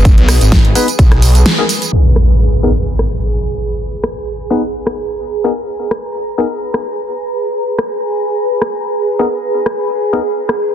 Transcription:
0.00 0.16 F#1 loud
0.00 1.91 G#4 medium
0.00 1.93 B4 medium
0.00 1.95 D#6 medium
0.05 kick loud
0.05 closed hi-hat medium
0.05 tambourine soft
0.18 0.39 B1 medium
0.18 closed hi-hat soft
0.29 cross-stick medium
0.29 open hi-hat loud
0.29 tambourine medium
0.41 0.74 G#1 loud
0.41 closed hi-hat medium
0.41 tambourine soft
0.52 kick loud
0.52 snare loud
0.52 closed hi-hat medium
0.52 tambourine soft
0.65 closed hi-hat soft
0.75 0.87 B3 loud
0.75 0.87 D#4 medium
0.75 0.87 G#4 medium
0.75 0.87 B4 loud
0.75 open hi-hat medium
0.75 tambourine medium
0.88 closed hi-hat medium
0.88 tambourine soft
0.99 1.44 B1 loud
0.99 kick loud
0.99 closed hi-hat medium
0.99 tambourine soft
1.12 cross-stick medium
1.12 closed hi-hat soft
1.22 open hi-hat loud
1.22 tambourine medium
1.35 closed hi-hat medium
1.35 tambourine soft
1.46 snare loud
1.46 closed hi-hat medium
1.46 tambourine soft
1.58 1.64 B3 medium
1.58 1.64 D#4 medium
1.58 1.64 G#4 medium
1.58 1.64 A#4 medium
1.69 open hi-hat medium
1.69 tambourine medium
1.82 closed hi-hat medium
1.82 tambourine soft
1.93 10.75 G#4 medium
1.93 impact medium
2.15 10.75 B4 medium
2.15 cross-stick medium
2.63 2.70 B3 medium
2.63 2.70 D#4 medium
2.63 2.70 G#4 medium
2.63 2.70 A#4 medium
2.99 cross-stick medium
3.48 10.75 A#5 medium
4.04 cross-stick medium
4.50 4.62 B3 medium
4.50 4.62 D#4 medium
4.50 4.62 G#4 medium
4.50 4.62 B4 loud
4.87 cross-stick medium
5.44 5.51 B3 medium
5.44 5.51 D#4 medium
5.44 5.51 G#4 medium
5.44 5.51 A#4 medium
5.91 cross-stick medium
6.38 6.45 B3 medium
6.38 6.45 D#4 medium
6.38 6.45 G#4 medium
6.38 6.45 A#4 medium
6.74 cross-stick medium
7.79 cross-stick medium
8.62 cross-stick medium
9.19 9.26 B3 medium
9.19 9.26 D#4 medium
9.19 9.26 G#4 medium
9.19 9.26 A#4 medium
9.66 cross-stick medium
10.13 10.20 B3 medium
10.13 10.20 D#4 medium
10.13 10.20 G#4 medium
10.13 10.20 A#4 medium
10.49 cross-stick medium

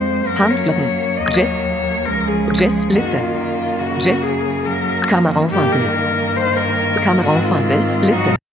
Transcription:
0.00 0.27 F2 soft
0.00 0.26 F3 soft
0.00 0.27 G#3 soft
0.00 0.29 C5 medium
0.27 1.20 F#2 soft
0.27 1.16 F#3 soft
0.27 2.07 A#3 soft
0.27 0.52 A#4 medium
0.50 1.19 C#5 medium
1.18 2.07 D#2 soft
1.18 2.04 F#3 soft
1.18 1.40 D#5 medium
1.38 2.07 C#5 medium
2.05 2.94 C#2 soft
2.05 2.95 F3 soft
2.05 2.92 G#3 soft
2.05 2.29 A#4 medium
2.28 2.92 G#4 medium
2.92 5.49 F#2 medium
2.92 3.82 D#3 soft
2.92 4.62 A#3 soft
2.92 3.16 F#4 medium
3.14 3.81 F4 medium
3.79 4.68 C#3 soft
3.79 4.24 F#4 medium
4.22 4.68 G#4 medium
4.63 5.11 F#3 soft
4.63 5.50 A#3 soft
4.63 5.10 A#4 medium
5.09 5.51 F3 medium
5.51 7.21 G2 medium
5.51 6.36 D#3 medium
5.51 7.26 A#3 medium
5.51 5.74 G4 medium
5.73 6.38 A#4 medium
6.36 7.22 D#3 soft
6.36 6.58 C5 medium
6.57 7.22 A#4 medium
7.22 8.11 G#2 medium
7.22 8.14 D#3 medium
7.22 8.14 C4 medium
7.22 7.46 F#4 medium
7.45 8.14 F4 medium
8.12 8.36 G#2 medium
8.12 8.36 F#3 medium
8.12 8.36 D#4 medium
8.12 8.34 F#4 medium

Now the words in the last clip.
Handglocken. Jazz. Jazz Liste. Jazz. Kammerensembles Liste.